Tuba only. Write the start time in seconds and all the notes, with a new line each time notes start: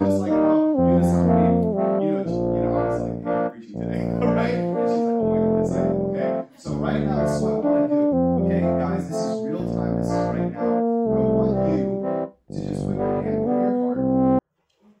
Already playing: G2
0.79 F2
2.26 A#1
3.74 A#1
5.21 F1
6.66 D2
8.12 F2
9.59 A#1
11.06 C2
12.50 G1
13.95 C2